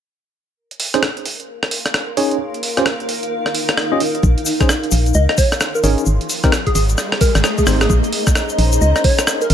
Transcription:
0.57 A#4
0.71 closed hi-hat
0.80 open hi-hat
0.94 C#4 D#4 G#4 C5, cross-stick, closed hi-hat
0.99 F5, cross-stick
1.17 closed hi-hat
1.25 open hi-hat
1.40 C6, closed hi-hat
1.63 cross-stick
1.71 open hi-hat
1.86 cross-stick, closed hi-hat
1.94 cross-stick
2.17 C#4 D#4 G#4 C#5, open hi-hat
2.31 closed hi-hat
2.40 D#4
2.54 closed hi-hat
2.63 open hi-hat
2.77 C#4 F4 G4 C5, cross-stick, closed hi-hat
2.86 cross-stick
3.00 closed hi-hat
3.09 open hi-hat
3.23 closed hi-hat
3.46 cross-stick
3.55 open hi-hat
3.69 cross-stick, closed hi-hat
3.77 cross-stick
3.92 C#4 F4 G4 D#5
4.00 open hi-hat
4.15 closed hi-hat
4.23 A#1, kick, riser, shaker
4.38 closed hi-hat
4.46 open hi-hat, shaker
4.60 C#4 D#4 G#4 C5, kick, cross-stick, closed hi-hat, shaker
4.69 cross-stick, shaker
4.83 closed hi-hat
4.91 A#1, open hi-hat, shaker
5.06 C6, closed hi-hat, shaker
5.14 C#2 D#5, shaker
5.29 D#5, cross-stick
5.38 C#5, kick, open hi-hat, shaker
5.52 cross-stick, closed hi-hat, shaker
5.61 cross-stick, shaker
5.75 A#4, shaker
5.84 G#1 C#4 D#4 G#4 A#4 C#5, open hi-hat, shaker
5.98 closed hi-hat, shaker
6.06 G#1 G#4, shaker
6.21 closed hi-hat
6.26 D#5 A#5, open hi-hat, shaker
6.43 C4 D#4 G4 A#4, kick, cross-stick, closed hi-hat, shaker
6.52 cross-stick, shaker
6.66 G#4, kick, closed hi-hat
6.75 G#1 G#4, open hi-hat, shaker
6.89 closed hi-hat, shaker
6.98 cross-stick, shaker
7.12 cross-stick
7.21 A#4, kick, open hi-hat, shaker
7.35 G#1, cross-stick, closed hi-hat, shaker
7.44 G#4, cross-stick, shaker
7.58 G#4, kick, closed hi-hat, shaker
7.67 G#1 C4 D#4 G4 C5, cross-stick, open hi-hat, shaker
7.81 G#4, cross-stick, closed hi-hat, shaker
7.90 A#1 C#4 D#4 G#4 A#4 C5, kick, shaker
8.04 closed hi-hat, shaker
8.13 open hi-hat
8.27 kick, cross-stick, closed hi-hat, shaker
8.35 F5, cross-stick, shaker
8.49 closed hi-hat, shaker
8.58 A#1, open hi-hat
8.72 C6, closed hi-hat, shaker
8.81 C#2 D#5, shaker
8.96 D#5, cross-stick, closed hi-hat, shaker
9.04 C#5, kick, open hi-hat
9.18 cross-stick, closed hi-hat, shaker
9.27 cross-stick, shaker
9.41 A#4, closed hi-hat, shaker
9.50 G#1 A#4, open hi-hat

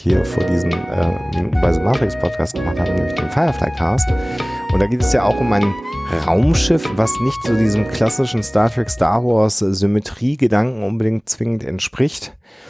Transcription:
0.10 B1 F#3 B3 C#4 D#4 A#4 C#5, kick, closed hi-hat
0.31 D#5
0.39 F#3 B3 C#4 D#4, closed hi-hat
0.43 A#4
0.71 F#5, cross-stick, closed hi-hat
0.93 G#5
1.03 C#2, closed hi-hat
1.33 G#5, closed hi-hat
1.53 F#5, kick
1.62 F#3 B3 C#4 D#4 G#4, kick, closed hi-hat
1.72 A#4
1.91 B1 D#5 E5, closed hi-hat
1.95 cross-stick
2.25 A#1, closed hi-hat
2.54 B1 F#3 B3 C#4 D#4 C#5, closed hi-hat
2.75 D#5, cross-stick
2.84 F#3 B3 C#4 D#4 A#4, closed hi-hat
3.16 F#5, cross-stick, closed hi-hat
3.37 G#5
3.47 C#2, closed hi-hat
3.77 F#5, closed hi-hat
3.98 F#5, kick
4.07 F#3 B3 C#4 D#4 A#4, kick, closed hi-hat
4.29 B1
4.38 A#5, cross-stick, closed hi-hat
4.69 kick, closed hi-hat
4.99 B1 F#3 B3 C#4 D#4 A#4 F#5, kick, closed hi-hat
5.22 G#5
5.29 F#3 B3 C#4 D#4 G#4, closed hi-hat
5.61 B5, cross-stick, closed hi-hat
5.83 C#6
5.93 C#2, closed hi-hat
6.22 F#5, closed hi-hat
6.43 kick
6.52 F#3 B3 C#4 D#4 F#4, kick, closed hi-hat
6.84 B1 B5, cross-stick, closed hi-hat
7.05 C#6
7.15 A#1, closed hi-hat
7.44 B1 F#3 B3 C#4 D#4 A#4 C#5, closed hi-hat
7.65 D#5
7.74 F#3 B3 C#4 D#4 A#4, closed hi-hat
8.06 F#5, cross-stick, closed hi-hat
8.27 closed hi-hat
8.37 C#2 D#5, closed hi-hat
8.67 closed hi-hat
8.88 kick
8.97 F#3 B3 C#4 D#4 F#4, kick, closed hi-hat
9.18 B1
9.29 cross-stick, closed hi-hat
9.60 kick, closed hi-hat

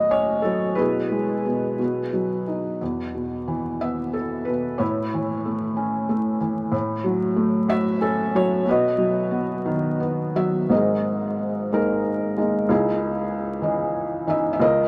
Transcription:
Already playing: A2 F#3 A3 F#4 D#5
0.11 C#4 C#5
0.42 F#3 A4
0.75 B2 E4 G#4 B4
1.12 G#3
1.46 B2
1.79 B2
2.13 F#3
2.48 D#4
2.81 E2
3.15 B2
3.47 E3
3.80 B3 E5
4.13 A4
4.45 B2 B4
4.78 A2 E4 C#5
5.14 E3
5.46 A3
5.77 C#4
6.09 A3
6.41 E3
6.72 A2
7.04 F#3
7.36 A3
7.68 F#4 E5
8.01 C#4 A4
8.35 F#3 C#5
8.66 B2 F#4 B4
8.70 D#5
8.98 F#3
9.31 B3
9.66 D#3
10.00 B3
10.35 F#3 E5
10.69 G#1 G#2 G#4 A#4 D#5
11.72 G#3 A#3 D#4 A#4
12.37 G#3 A#3 D#4
12.69 C#2 D#4 E4 G#4
13.62 E3 C#4 D#5
14.27 E3 C#4 D#4 E5
14.53 E5
14.60 C#2 A#4 D#5

